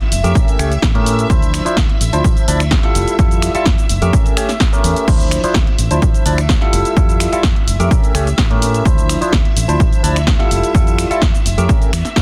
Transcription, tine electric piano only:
0.24 A3 C#4 G4 A#4
0.59 A3 C#4 G4 C#5
0.94 A3 C#4 G4 A#4
1.29 F3 E4 C5
1.65 F3 D4 E4 C5
2.13 F3 D4 E4 C5
2.48 F3 D4 E4 D5
2.83 G3 E4 F4 A4
3.19 G3 E4 F4 A4
3.54 G3 E4 F4 A4
4.01 A3 C#4 G4 A#4
4.37 A3 C#4 G4 C#5
4.72 A3 C#4 G4 A#4
5.07 F3 E4 C5
5.43 F3 D4 E4 C5
5.90 F3 D4 E4 C5
6.25 F3 D4 E4 D5
6.61 G3 E4 F4 A4
6.96 G3 E4 F4 A4
7.32 G3 E4 F4 A4
7.79 A3 C#4 G4 A#4
8.14 A3 C#4 G4 C#5
8.50 A3 C#4 G4 A#4
8.86 E4 C5
9.21 F3 D4 E4 C5
9.68 F3 D4 E4 C5
10.03 F3 D4 E4 D5
10.39 G3 E4 F4 A4
10.74 G3 E4 F4 A4
11.10 G3 E4 F4 A4
11.57 A3 C#4 G4 A#4
12.16 A3 C#4 G4 A#4

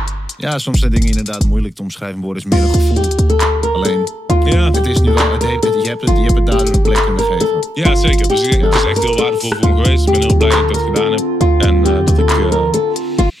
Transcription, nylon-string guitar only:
2.52 F4
2.96 G4
3.30 A4
3.63 A#4
3.85 A4
4.29 F4
4.74 G4
5.07 A4
5.41 A#4
5.63 A4
6.08 F4
6.52 G4
6.85 A4
7.19 A#4
7.41 A4
7.85 F4
8.30 G4
8.63 A4
8.96 A#4
9.18 A4
9.63 F4
10.07 G4
10.41 A4
10.74 A#4
10.96 A4
11.41 F4
11.85 G4
12.18 A4
12.52 A#4
12.74 A4
13.19 F4

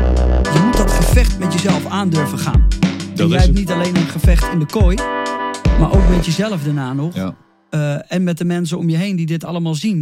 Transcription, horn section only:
0.45 B3 D4 E4 G4 B4
0.84 B3 D4 E4 G4 B4
1.41 B3 D4 E4 G4 B4
2.15 B3 D4 E4 G4 B4
3.67 B3 D4 E4 G4 B4
4.41 B3 D4 E4 G4 B4
4.97 B3 D4 E4 G4 B4
5.37 B3 D4 E4 G4 B4
5.65 B3 D4 E4 G4 B4
5.93 B3 D4 E4 G4 B4

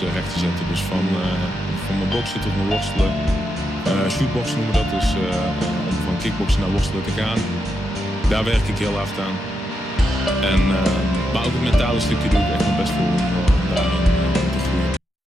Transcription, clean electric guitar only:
2.12 G5
2.71 F5
2.99 E5
3.86 D5
4.74 F5
10.27 D5
10.85 C5
11.74 D5
12.35 F5
12.64 F5
13.76 D5
14.35 C5

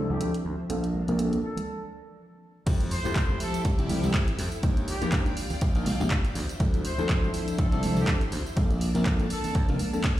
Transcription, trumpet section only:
0.09 G4
1.44 A4
2.91 C5
3.40 A4
4.88 G4
6.85 C5
7.58 A4
7.97 G4
9.30 A4

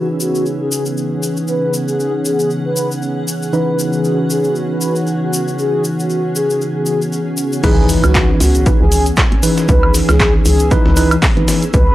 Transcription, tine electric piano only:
Already playing: E3 C#4 D#4 B4
3.53 E3 C#4 D#4 B4
7.64 E3 D#4 B4
8.66 E3 D#4 B4
9.43 E3 D#4 B4
10.71 E3 D#4 B4
10.97 E3 D#4 B4
11.37 E3 D#4 B4

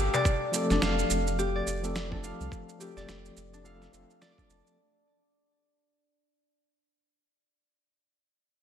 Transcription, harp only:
Already playing: D4 G4 D5 F5
0.14 D5
0.71 D4
0.82 F5
1.39 G4
1.55 D5
2.12 D4
2.24 F5
2.80 G4
2.97 D5
3.53 D4
3.65 F5
4.21 D5
4.38 D4

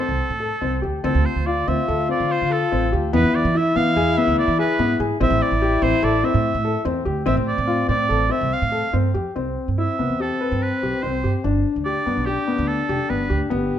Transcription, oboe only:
0.00 A4
1.04 A4
1.26 C5
1.47 D5
1.68 E5
2.11 D5
2.32 C5
2.52 A4
3.15 B4
3.35 D5
3.57 E5
3.77 F5
4.18 E5
4.39 D5
4.60 B4
5.22 E5
5.42 D5
5.83 C5
6.04 D5
6.25 E5
7.27 E5
7.48 D5
7.89 D5
8.32 E5
8.53 F5
9.79 E5
10.21 A4
10.62 B4
11.03 C5
11.85 D5
12.26 G4
12.68 A4
13.10 B4

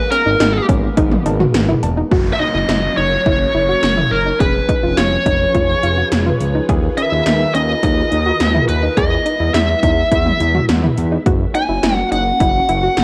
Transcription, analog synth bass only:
0.26 G#1
0.40 G#1
0.69 G#1
0.97 G#1
1.26 G#1
1.54 G#1
1.83 E1
2.12 F#1
2.54 F#1
2.69 F#1
2.97 F#1
3.26 F#1
3.54 F#1
3.83 F#1
4.12 F#1
4.40 F1
4.83 F1
4.97 F1
5.26 F1
5.55 F1
5.83 F1
6.12 F1
6.40 C#2
6.69 D#2
7.12 D#2
7.26 D#2
7.54 D#2
7.83 D#2
8.12 D#2
8.40 D#2
8.69 D#2
8.97 E2
9.40 E2
9.55 E2
9.83 E2
10.12 E2
10.40 E2
10.69 E2
10.97 E2
11.26 F#1
11.69 F#1
11.83 F#1
12.12 F#1
12.40 F#1
12.69 F#1
12.97 F#1

